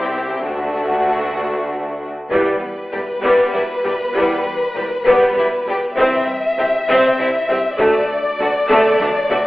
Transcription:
0.00 0.41 C2 soft
0.00 0.41 C2 medium
0.00 0.41 C4 soft
0.00 0.41 E4 soft
0.00 0.40 G4 soft
0.44 2.11 D2 soft
0.44 2.07 A3 soft
0.44 2.06 D4 soft
0.44 2.07 F#4 soft
2.30 2.39 E1 medium
2.30 2.39 E2 medium
2.30 2.52 E3 soft
2.30 2.52 G3 soft
2.30 2.60 G3 soft
2.30 2.52 B3 soft
2.30 2.60 B3 soft
2.30 2.52 E4 soft
2.30 5.93 B4 soft
2.30 taiko medium
2.92 3.01 E1 soft
2.92 3.00 E2 soft
2.92 3.00 G3 soft
2.92 3.00 G4 soft
3.22 3.31 E1 medium
3.22 3.31 E2 soft
3.22 3.52 G3 medium
3.22 3.51 B3 medium
3.22 taiko soft
3.53 3.63 E1 soft
3.53 3.62 E2 soft
3.53 3.62 G3 soft
3.53 3.61 E4 soft
3.84 3.93 E1 soft
3.84 3.93 E2 soft
3.84 3.92 G3 soft
3.84 3.92 G4 soft
4.13 4.23 E1 medium
4.13 4.23 E2 medium
4.13 4.36 E3 soft
4.13 4.43 G3 soft
4.13 4.36 G3 soft
4.13 4.42 B3 soft
4.13 4.36 B3 soft
4.13 4.36 E4 soft
4.75 4.84 E1 soft
4.75 4.83 E2 soft
4.75 4.84 G3 soft
4.75 4.83 G4 soft
5.06 5.14 E1 medium
5.06 5.14 E2 medium
5.06 5.34 G3 medium
5.06 5.34 B3 medium
5.37 5.45 E1 soft
5.37 5.45 E2 soft
5.37 5.45 G3 soft
5.37 5.46 E4 soft
5.67 5.75 E1 soft
5.67 5.75 E2 soft
5.67 5.76 G3 soft
5.67 5.77 G4 soft
5.95 6.05 C2 medium
5.95 6.06 C2 medium
5.95 6.19 E3 soft
5.95 6.20 G3 soft
5.95 6.17 C4 soft
5.95 6.26 C4 medium
5.95 6.26 C4 soft
5.95 6.17 G4 soft
5.95 7.76 E5 soft
5.95 taiko medium
6.58 6.67 C2 soft
6.58 6.66 C4 soft
6.58 6.67 G4 soft
6.88 6.96 C2 medium
6.88 6.98 C2 medium
6.88 7.17 C4 medium
7.19 7.27 C2 soft
7.19 7.27 C4 soft
7.19 7.28 E4 soft
7.49 7.57 C2 soft
7.49 7.58 C2 soft
7.49 7.58 C4 soft
7.49 7.58 G4 soft
7.79 7.87 D2 medium
7.79 7.88 D2 medium
7.79 8.00 D3 medium
7.79 8.07 A3 medium
7.79 8.00 A3 soft
7.79 8.07 A3 medium
7.79 8.01 D4 medium
7.79 8.01 F#4 medium
7.79 9.47 D5 medium
7.79 taiko medium
8.40 8.48 D2 soft
8.40 8.48 A3 soft
8.40 8.48 F#4 soft
8.69 8.78 D2 medium
8.69 8.79 D2 medium
8.69 8.97 A3 medium
8.69 8.98 A3 medium
8.69 taiko high medium
9.00 9.08 D2 soft
9.00 9.09 D2 soft
9.00 9.09 A3 soft
9.00 9.08 D4 soft
9.00 taiko mid medium
9.30 9.38 D2 soft
9.30 9.39 D2 soft
9.30 9.38 A3 medium
9.30 9.39 F#4 soft
9.30 taiko low medium

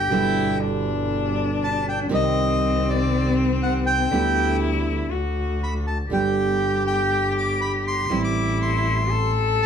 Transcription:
0.00 0.11 G3 medium
0.00 0.10 B3 medium
0.00 0.12 G4 medium
0.00 0.14 G4 medium
0.00 0.58 G5 loud
0.10 2.01 G1 medium
0.10 2.09 B2 medium
0.10 2.09 D3 medium
0.10 2.10 G3 medium
0.10 2.11 B3 medium
0.10 0.63 E4 medium
0.10 2.11 E4 medium
0.61 2.11 D4 medium
1.64 1.86 A5 medium
1.89 1.99 G5 medium
2.09 4.01 C2 medium
2.09 4.09 C3 medium
2.09 4.09 D#3 medium
2.09 4.09 G3 medium
2.09 4.13 C4 medium
2.09 4.10 C4 medium
2.09 4.10 G4 medium
2.14 2.90 D#5 medium
2.89 3.34 D5 medium
3.63 3.74 F#5 medium
3.86 4.57 G5 loud
4.11 5.06 D2 medium
4.11 5.10 D3 medium
4.11 5.10 G3 medium
4.11 5.10 B3 medium
4.11 5.12 E4 medium
4.11 5.11 G4 medium
5.11 6.06 D2 medium
5.11 5.86 F#4 medium
5.63 5.74 B5 medium
5.87 5.98 A5 medium
6.10 8.01 G1 medium
6.10 8.09 D3 medium
6.10 8.10 G3 medium
6.10 8.10 B3 medium
6.10 8.12 G4 medium
6.10 8.11 G4 medium
6.10 6.83 G5 medium
6.87 7.33 G5 medium
7.38 7.60 D6 medium
7.61 7.72 B5 medium
7.87 8.21 C6 medium
8.10 9.65 A1 medium
8.10 9.65 E3 medium
8.10 9.65 G3 medium
8.10 9.65 C4 medium
8.10 9.12 E4 medium
8.10 9.65 E4 medium
8.24 8.58 D6 medium
8.62 9.32 C6 medium
9.11 9.65 A4 medium
9.62 9.65 A5 medium

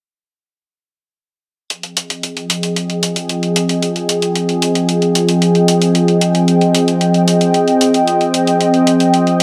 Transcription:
1.70 9.43 F3 medium
1.70 9.43 C4 medium
1.70 9.43 G#4 medium
1.70 9.43 D#5 medium
1.70 9.43 G5 medium
1.70 closed hi-hat soft
1.83 closed hi-hat soft
1.97 closed hi-hat medium
2.10 closed hi-hat soft
2.23 closed hi-hat soft
2.37 closed hi-hat soft
2.50 closed hi-hat medium
2.63 closed hi-hat soft
2.76 closed hi-hat soft
2.90 closed hi-hat soft
3.03 closed hi-hat medium
3.16 closed hi-hat soft
3.29 closed hi-hat soft
3.43 closed hi-hat soft
3.56 closed hi-hat medium
3.69 closed hi-hat soft
3.83 closed hi-hat medium
3.96 closed hi-hat soft
4.09 closed hi-hat medium
4.22 closed hi-hat soft
4.35 closed hi-hat soft
4.49 closed hi-hat soft
4.62 closed hi-hat medium
4.75 closed hi-hat medium
4.89 closed hi-hat medium
5.02 closed hi-hat soft
5.15 closed hi-hat medium
5.29 closed hi-hat medium
5.42 closed hi-hat soft
5.55 closed hi-hat soft
5.68 closed hi-hat medium
5.82 closed hi-hat medium
5.95 closed hi-hat soft
6.08 closed hi-hat soft
6.21 closed hi-hat medium
6.35 closed hi-hat soft
6.48 closed hi-hat soft
6.61 closed hi-hat soft
6.75 closed hi-hat medium
6.88 closed hi-hat soft
7.01 closed hi-hat medium
7.14 closed hi-hat soft
7.28 closed hi-hat medium
7.41 closed hi-hat soft
7.54 closed hi-hat soft
7.68 closed hi-hat soft
7.81 closed hi-hat medium
7.94 closed hi-hat soft
8.08 closed hi-hat soft
8.21 closed hi-hat soft
8.34 closed hi-hat medium
8.47 closed hi-hat soft
8.61 closed hi-hat soft
8.74 closed hi-hat soft
8.87 closed hi-hat medium
9.00 closed hi-hat soft
9.14 closed hi-hat soft
9.27 closed hi-hat soft

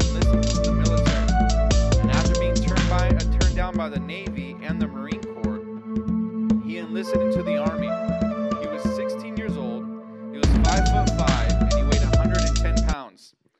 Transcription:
0.00 0.21 A1 loud
0.00 3.61 A3 medium
0.00 kick loud
0.00 open hi-hat medium
0.22 1.91 A1 loud
0.22 1.09 D5 loud
0.22 kick loud
0.22 closed hi-hat medium
0.33 high conga medium
0.43 closed hi-hat soft
0.47 closed hi-hat medium
0.50 closed hi-hat medium
0.55 low conga medium
0.55 shaker medium
0.64 closed hi-hat medium
0.86 closed hi-hat medium
0.86 high conga medium
0.86 shaker medium
0.97 closed hi-hat soft
0.97 low conga medium
1.07 1.30 E5 loud
1.07 snare loud
1.07 closed hi-hat medium
1.28 1.51 F#5 loud
1.28 closed hi-hat soft
1.28 low conga medium
1.40 high conga medium
1.49 1.70 E5 loud
1.49 closed hi-hat medium
1.49 shaker medium
1.71 1.91 D5 medium
1.71 kick loud
1.71 open hi-hat loud
1.92 3.43 A1 loud
1.92 3.16 C5 medium
1.92 kick loud
1.92 closed hi-hat medium
2.04 high conga medium
2.14 snare medium
2.14 closed hi-hat medium
2.17 closed hi-hat medium
2.21 closed hi-hat medium
2.25 kick medium
2.25 low conga medium
2.25 shaker medium
2.35 closed hi-hat medium
2.56 closed hi-hat medium
2.56 high conga medium
2.56 shaker medium
2.67 closed hi-hat soft
2.67 low conga medium
2.77 snare loud
2.77 closed hi-hat medium
2.99 closed hi-hat medium
3.10 kick medium
3.10 high conga medium
3.20 closed hi-hat medium
3.41 3.54 C2 medium
3.41 kick loud
3.41 open hi-hat loud
3.53 3.62 E1 loud
3.62 10.48 A3 medium
3.74 muted conga soft
3.74 high conga medium
3.96 low conga medium
4.26 muted conga medium
4.26 high conga medium
4.38 low conga medium
4.69 low conga medium
4.81 high conga medium
5.11 open hi-hat medium
5.11 muted conga medium
5.23 muted conga soft
5.44 high conga medium
5.96 high conga medium
6.08 low conga medium
6.50 muted conga medium
6.50 high conga medium
6.82 open hi-hat medium
7.03 7.47 C5 medium
7.15 muted conga soft
7.15 high conga medium
7.36 low conga medium
7.46 7.87 D5 medium
7.66 muted conga medium
7.66 high conga medium
7.79 low conga medium
7.88 8.08 E5 loud
8.09 8.32 E5 loud
8.09 low conga medium
8.21 high conga medium
8.31 8.72 D5 loud
8.51 open hi-hat medium
8.51 muted conga medium
8.64 muted conga soft
8.73 9.13 C5 medium
8.85 high conga medium
9.37 high conga medium
9.49 low conga medium
10.43 12.12 A1 loud
10.43 kick loud
10.43 closed hi-hat medium
10.43 impact medium
10.54 muted conga soft
10.54 high conga loud
10.65 11.09 F#5 loud
10.65 closed hi-hat medium
10.69 closed hi-hat medium
10.72 closed hi-hat medium
10.76 low conga medium
10.76 shaker medium
10.86 closed hi-hat medium
11.07 11.70 E5 loud
11.07 closed hi-hat medium
11.07 muted conga medium
11.07 high conga medium
11.07 shaker medium
11.19 closed hi-hat soft
11.19 low conga medium
11.28 snare loud
11.28 closed hi-hat medium
11.49 closed hi-hat medium
11.49 low conga medium
11.61 high conga loud
11.71 11.94 D5 medium
11.71 closed hi-hat medium
11.71 shaker medium
11.92 12.77 E5 loud
11.92 kick loud
11.92 open hi-hat loud
11.92 muted conga medium
12.04 muted conga medium
12.13 12.93 A1 loud
12.13 kick loud
12.13 closed hi-hat medium
12.25 high conga loud
12.35 closed hi-hat medium
12.39 closed hi-hat medium
12.42 closed hi-hat medium
12.46 shaker medium
12.56 closed hi-hat medium
12.76 closed hi-hat medium
12.76 high conga medium
12.76 shaker medium
12.89 closed hi-hat soft
12.89 low conga medium

